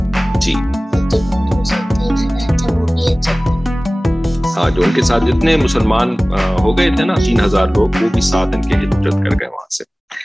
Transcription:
0.00 0.33 F#1 loud
0.00 0.14 F#3 medium
0.00 0.53 A3 medium
0.15 0.33 F#3 medium
0.15 1.31 A5 medium
0.15 clap loud
0.15 closed hi-hat medium
0.35 0.66 F#1 loud
0.35 0.92 F#3 medium
0.35 kick loud
0.35 closed hi-hat medium
0.54 1.70 A3 medium
0.54 1.52 C#4 medium
0.54 closed hi-hat medium
0.64 0.73 C#2 loud
0.74 1.71 A3 medium
0.74 closed hi-hat medium
0.93 1.12 F#1 loud
0.93 1.11 F#3 medium
0.93 2.09 C#4 medium
0.93 kick loud
0.93 closed hi-hat medium
1.13 1.34 F#1 loud
1.13 1.31 F#3 medium
1.13 kick medium
1.13 open hi-hat medium
1.32 1.51 C#2 loud
1.32 1.50 F#3 medium
1.32 2.49 A5 medium
1.32 closed hi-hat medium
1.51 1.70 F#1 loud
1.51 1.70 F#3 medium
1.51 kick medium
1.51 closed hi-hat medium
1.71 1.89 F#3 medium
1.71 2.49 A3 medium
1.71 clap loud
1.71 closed hi-hat medium
1.90 2.31 F#1 loud
1.90 2.49 F#3 medium
1.90 kick medium
1.90 closed hi-hat medium
2.10 2.49 C#4 medium
2.29 2.48 A1 loud
2.29 2.49 A3 medium
2.29 closed hi-hat soft
2.40 closed hi-hat medium
2.49 2.68 E1 loud
2.49 2.67 E3 loud
2.49 3.65 B3 medium
2.49 kick loud
2.49 closed hi-hat medium
2.68 3.06 E2 loud
2.68 2.87 E3 medium
2.68 kick medium
2.68 closed hi-hat medium
2.88 3.06 E3 medium
2.88 closed hi-hat medium
3.07 3.45 E1 loud
3.07 3.26 E3 medium
3.07 kick loud
3.07 closed hi-hat medium
3.27 3.45 E3 loud
3.27 4.42 B5 medium
3.27 clap loud
3.27 closed hi-hat medium
3.46 3.84 E1 loud
3.46 4.04 E3 medium
3.46 kick medium
3.46 closed hi-hat medium
3.66 4.82 B3 medium
3.66 4.63 B3 medium
3.66 closed hi-hat medium
3.85 4.83 G3 medium
3.85 closed hi-hat medium
4.05 4.23 E1 loud
4.05 4.23 E3 loud
4.05 5.21 E4 medium
4.05 kick loud
4.05 closed hi-hat medium
4.24 4.43 E1 loud
4.24 4.43 E3 medium
4.24 closed hi-hat medium
4.24 open hi-hat medium
4.35 closed hi-hat medium
4.43 4.62 E3 medium
4.43 5.60 B5 medium
4.43 closed hi-hat medium
4.63 4.82 E1 loud
4.63 4.82 E3 medium
4.63 kick medium
4.63 closed hi-hat medium
4.83 5.01 E3 medium
4.83 5.61 B3 loud
4.83 clap loud
4.83 closed hi-hat medium
5.02 5.23 E1 loud
5.02 5.61 E3 medium
5.02 kick medium
5.02 closed hi-hat medium
5.22 5.31 E2 loud
5.22 5.61 B3 medium
5.22 5.61 E4 medium
5.32 5.60 E1 loud
5.32 kick medium
5.41 5.61 G3 medium
5.41 closed hi-hat medium
5.60 5.79 F#1 loud
5.60 5.79 F#3 medium
5.60 6.76 C#4 medium
5.60 kick loud
5.60 closed hi-hat medium
5.80 5.99 F#1 loud
5.80 5.98 F#3 medium
5.80 kick medium
5.80 closed hi-hat medium
6.00 6.18 F#3 medium
6.00 closed hi-hat medium
6.19 6.56 F#1 loud
6.19 6.37 F#3 medium
6.19 kick medium
6.19 closed hi-hat medium
6.38 6.57 F#3 medium
6.38 7.54 F#5 medium
6.38 clap loud
6.38 closed hi-hat medium
6.58 6.89 F#1 loud
6.58 7.15 F#3 medium
6.58 kick loud
6.58 closed hi-hat medium
6.77 7.75 C#4 medium
6.77 7.93 C#4 medium
6.77 closed hi-hat medium
6.88 6.97 C#2 loud
6.97 7.94 A3 medium
6.97 closed hi-hat medium
7.16 7.35 F#1 loud
7.16 7.35 F#3 loud
7.16 8.32 F#4 medium
7.16 kick loud
7.16 closed hi-hat medium
7.36 7.57 F#1 loud
7.36 7.54 F#3 medium
7.36 kick medium
7.36 open hi-hat medium
7.55 7.74 C#2 loud
7.55 7.74 F#3 medium
7.55 8.72 F#5 medium
7.55 closed hi-hat medium
7.75 7.94 F#1 loud
7.75 7.93 F#3 medium
7.75 kick medium
7.75 closed hi-hat medium
7.94 8.13 F#3 medium
7.94 8.72 C#4 medium
7.94 clap loud
7.94 closed hi-hat medium
8.14 8.54 F#1 loud
8.14 8.72 F#3 medium
8.14 kick medium
8.14 closed hi-hat medium
8.33 8.72 C#4 medium
8.33 8.72 F#4 medium
8.53 8.71 A1 loud
8.53 8.72 A3 medium
8.53 closed hi-hat soft
8.63 closed hi-hat medium
8.72 8.91 G1 loud
8.72 8.90 G3 loud
8.72 9.40 D4 medium
8.72 kick loud
8.72 closed hi-hat medium
8.92 9.29 G2 loud
8.92 9.10 G3 medium
8.92 kick medium
8.92 closed hi-hat medium
9.11 9.30 G3 medium
9.11 closed hi-hat medium
9.31 9.40 G1 loud
9.31 9.40 G3 medium
9.31 kick medium
9.31 closed hi-hat medium

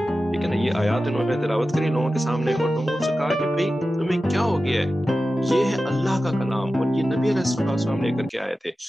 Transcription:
0.00 0.90 G#4 medium
0.07 0.48 F2 medium
0.07 0.89 F3 soft
0.07 0.35 G#3 soft
0.36 0.89 G#3 medium
0.50 0.77 G2 medium
0.78 0.90 G#2 medium
0.90 1.32 A#2 medium
0.90 1.75 D4 medium
1.19 1.72 F4 medium
1.33 1.74 D3 medium
1.74 2.56 D#3 medium
1.74 2.14 A#3 soft
1.74 3.39 D#4 soft
1.74 2.44 G4 medium
2.16 2.99 A#3 medium
2.47 2.59 G4 medium
2.57 3.39 D#3 medium
2.57 2.76 A#4 loud
2.88 3.00 C5 loud
3.00 3.39 A#3 medium
3.00 3.28 D#5 medium
3.30 5.09 D5 loud
3.39 3.81 D3 medium
3.39 4.22 F4 soft
3.39 3.68 A4 soft
3.69 4.22 A4 soft
3.81 4.09 E3 medium
4.10 4.23 F3 medium
4.24 5.05 G2 medium
4.24 4.66 D3 medium
4.24 5.08 B3 soft
4.24 4.53 F4 medium
4.54 5.06 F4 soft
4.67 5.07 D3 medium
5.07 5.89 C3 medium
5.07 5.48 G3 medium
5.07 6.73 C4 soft
5.07 5.36 E4 soft
5.07 5.50 C5 loud
5.37 6.74 E4 soft
5.48 6.32 G3 medium
5.48 5.67 B4 medium
5.78 7.58 C5 medium
5.90 6.72 C3 medium
6.33 7.59 G3 medium
6.74 7.15 C3 medium
6.74 7.02 E4 medium
7.04 7.57 E4 soft
7.16 7.44 C3 medium
7.45 7.58 B2 medium
7.58 8.00 A2 medium
7.58 8.29 E3 medium
7.58 8.29 G3 medium
7.58 7.86 C#4 soft
7.87 8.29 C#4 soft
8.01 8.28 B2 medium

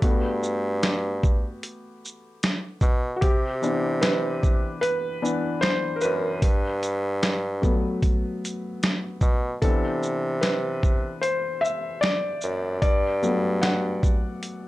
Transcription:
0.00 1.59 G2 loud
0.00 1.19 A3 soft
0.00 1.19 B3 medium
0.00 1.18 F#4 medium
0.00 0.38 G4 medium
0.00 kick loud
0.00 closed hi-hat medium
0.43 shaker soft
0.83 snare loud
0.83 closed hi-hat medium
1.23 kick medium
1.23 shaker soft
1.63 closed hi-hat medium
2.05 shaker medium
2.43 snare loud
2.43 closed hi-hat medium
2.81 3.17 B2 medium
2.81 kick medium
2.81 shaker soft
3.16 3.22 F#4 medium
3.21 4.79 C3 loud
3.21 4.04 G4 medium
3.21 kick loud
3.21 closed hi-hat medium
3.62 4.78 E3 soft
3.62 4.79 B3 soft
3.62 4.79 D4 medium
3.62 shaker soft
4.01 4.78 B4 medium
4.01 snare loud
4.01 closed hi-hat medium
4.43 kick medium
4.43 shaker soft
4.81 5.64 B4 loud
4.81 closed hi-hat medium
5.22 5.58 E3 medium
5.22 5.58 B3 soft
5.22 5.58 D4 medium
5.22 shaker medium
5.61 5.98 C5 loud
5.61 snare loud
5.61 closed hi-hat medium
5.96 6.02 A#4 medium
6.01 6.38 F#2 medium
6.01 6.78 B4 medium
6.01 shaker soft
6.42 7.99 G2 loud
6.42 kick loud
6.42 closed hi-hat medium
6.83 closed hi-hat soft
6.83 shaker soft
7.23 snare loud
7.23 closed hi-hat medium
7.62 8.78 F#3 soft
7.62 8.78 A3 soft
7.62 8.79 B3 medium
7.62 kick medium
7.62 shaker soft
8.02 kick medium
8.02 closed hi-hat medium
8.45 closed hi-hat medium
8.45 shaker medium
8.83 snare loud
8.83 closed hi-hat medium
9.21 9.57 B2 medium
9.21 kick medium
9.21 shaker soft
9.62 11.19 C3 loud
9.62 10.78 E3 medium
9.62 10.79 B3 soft
9.62 10.79 D4 medium
9.62 10.44 A4 medium
9.62 kick loud
9.62 closed hi-hat medium
10.03 shaker soft
10.41 11.24 B4 medium
10.41 snare loud
10.41 closed hi-hat medium
10.83 kick medium
10.83 shaker soft
11.21 11.63 C5 medium
11.21 closed hi-hat medium
11.61 12.03 E5 loud
11.61 shaker soft
12.01 12.78 D5 medium
12.01 snare loud
12.01 closed hi-hat medium
12.41 12.78 F#2 medium
12.41 shaker soft
12.82 14.38 G2 loud
12.82 13.64 D5 medium
12.82 kick loud
12.82 closed hi-hat medium
13.22 13.80 F#3 medium
13.22 13.80 A3 soft
13.22 13.80 B3 soft
13.22 shaker soft
13.62 14.68 F#5 medium
13.62 snare loud
13.62 closed hi-hat medium
14.03 kick medium
14.03 shaker soft
14.43 closed hi-hat medium

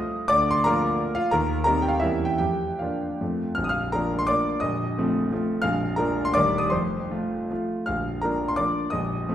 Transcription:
0.00 0.26 F3 medium
0.00 0.26 A3 medium
0.00 0.26 F4 medium
0.00 0.25 D#5 medium
0.00 0.28 D#6 loud
0.28 0.64 D2 medium
0.28 0.51 D5 loud
0.28 0.52 D6 loud
0.51 0.64 C6 loud
0.64 1.29 F3 medium
0.64 1.29 A#3 medium
0.64 1.14 F4 medium
0.64 1.13 A#4 medium
0.64 1.16 A#5 loud
1.15 1.31 F4 medium
1.15 1.32 F5 loud
1.31 1.66 D#2 medium
1.31 1.64 A#4 medium
1.31 1.63 A#5 loud
1.64 1.99 G3 medium
1.64 1.99 C4 medium
1.64 2.00 D#4 medium
1.64 1.83 A#4 medium
1.64 1.83 A#5 loud
1.82 1.89 G5 medium
1.89 2.02 F5 loud
2.00 2.40 E2 medium
2.00 2.37 G3 soft
2.00 2.25 E4 medium
2.00 2.26 E5 medium
2.04 2.38 A#3 soft
2.04 2.38 C#4 soft
2.25 2.37 G5 medium
2.38 2.80 F2 medium
2.38 2.78 G4 medium
2.38 2.80 G5 medium
2.79 3.17 F3 soft
2.79 3.17 A#3 soft
2.79 3.18 D4 medium
2.79 3.35 F4 soft
2.79 3.39 F5 medium
3.21 3.57 F2 medium
3.21 3.55 F3 soft
3.21 3.55 A3 soft
3.21 3.55 C4 soft
3.55 3.93 A#0 medium
3.55 3.93 A#1 medium
3.55 3.64 F6 loud
3.64 3.72 D#6 medium
3.69 3.92 F5 medium
3.69 3.93 F6 loud
3.92 4.26 F3 medium
3.92 4.26 A#3 medium
3.92 4.26 D4 medium
3.92 4.18 A#4 medium
3.92 4.20 A#5 loud
4.19 4.28 C6 loud
4.27 4.60 F3 soft
4.27 4.60 A#3 medium
4.27 4.60 D4 medium
4.27 4.60 D5 medium
4.27 4.62 D6 loud
4.60 4.96 A#0 medium
4.60 4.96 A#1 medium
4.60 5.59 D#5 medium
4.60 5.63 D#6 loud
4.98 5.28 F3 medium
4.98 5.29 A3 medium
4.98 5.29 C4 medium
5.32 5.61 F3 medium
5.32 5.61 A3 medium
5.32 5.61 C4 medium
5.62 5.98 A#0 medium
5.62 5.98 A#1 medium
5.62 5.96 F5 loud
5.62 5.98 F6 loud
5.96 6.33 F3 medium
5.96 6.33 A#3 medium
5.96 6.33 D4 medium
5.96 6.25 A#4 medium
5.96 6.26 A#5 loud
6.25 6.35 C6 loud
6.34 6.72 D#1 medium
6.34 6.72 D#2 medium
6.34 6.69 G3 medium
6.34 6.69 A#3 medium
6.34 6.70 D#4 medium
6.34 6.58 D5 medium
6.34 6.59 D6 loud
6.58 6.72 D#6 loud
6.70 7.09 F1 medium
6.70 7.09 F2 medium
6.70 7.65 C5 medium
6.70 7.68 C6 medium
7.11 7.46 F3 medium
7.11 7.46 A3 medium
7.11 7.47 F4 medium
7.50 7.84 F3 soft
7.50 7.84 A3 soft
7.50 7.85 F4 medium
7.86 8.22 A#0 medium
7.86 8.23 A#1 medium
7.86 8.21 F5 medium
7.86 8.23 F6 medium
8.22 8.56 F3 medium
8.22 8.56 A#3 medium
8.22 8.57 D4 medium
8.22 8.48 A#4 medium
8.22 8.50 A#5 medium
8.48 8.58 C6 medium
8.56 8.89 F3 medium
8.56 8.90 A#3 soft
8.56 8.90 D4 medium
8.56 8.89 D5 medium
8.56 8.91 D6 loud
8.90 9.27 A#0 medium
8.90 9.27 A#1 medium
8.90 9.35 D#5 medium
8.90 9.35 D#6 loud
9.28 9.35 F3 medium
9.28 9.35 A3 medium
9.28 9.35 C4 medium

